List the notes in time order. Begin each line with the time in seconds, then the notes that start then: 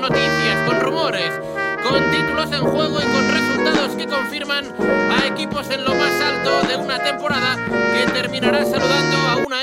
Already playing: F#3 C#4 F4 G#4 C#5
0.09 D#2 D#3 A#3 E4 G4 C#5
0.66 D#3 A#3 E4 F#4 A#4 E5
0.76 G4
1.20 G4
1.56 G4
1.77 G#4
1.90 E2 D#3 A#3 E4 G4 A#4 C#5
2.27 D#2
2.61 G1 D#3 A#3 E4 G4 C#5
2.99 G#1 G#3 D#4 F#4 A#4, kick, shaker
3.03 B3
3.19 shaker
3.21 shaker
3.36 closed hi-hat, shaker
3.54 G#3 D#4 F#4 A#4, shaker
3.57 B4 C#5, shaker
3.71 shaker
3.74 snare, clap, shaker
3.91 shaker
3.93 shaker
4.08 A#4, closed hi-hat, shaker
4.29 shaker
4.44 shaker
4.63 shaker
4.65 shaker
4.79 F#1 G#3 D#4 F#4 A#4 B4, closed hi-hat, shaker
4.89 C#5
4.99 shaker
5.15 shaker
5.18 snare, clap, shaker
5.37 shaker
5.39 shaker
5.52 kick, closed hi-hat, shaker
5.54 shaker
5.72 shaker
5.87 F1 F3 F4 G#4 B4 D#5, kick, shaker
6.08 shaker
6.10 shaker
6.25 closed hi-hat, shaker
6.42 F3 F4 G#4 B4 E5, shaker
6.47 B4
6.52 F5
6.60 shaker
6.62 snare, clap, shaker
6.80 shaker
6.82 shaker
6.97 G#4, closed hi-hat, shaker
7.18 shaker
7.30 A#1, kick, shaker
7.35 G#4
7.53 A#4, shaker
7.67 G#1 A#2 A#3 F#4 G#4, kick, closed hi-hat, shaker
7.71 A#4 D5
7.89 shaker
8.05 A#1, shaker
8.07 snare, clap, shaker
8.26 shaker
8.41 D2 A#2 A#3, closed hi-hat, shaker
8.43 F#4 G#4 D5, shaker
8.61 shaker
8.64 shaker
8.77 D#2 D#3 A#3 F4 F#4 A#4 C#5, kick, shaker
8.97 shaker
8.99 shaker
9.15 closed hi-hat, shaker
9.33 D#3 A#3 F4 F#4 A4 C#5, shaker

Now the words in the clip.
noticias, con rumores, con títulos en juego y con resultados que confirman a equipos en lo más alto de una temporada que terminará saludando a una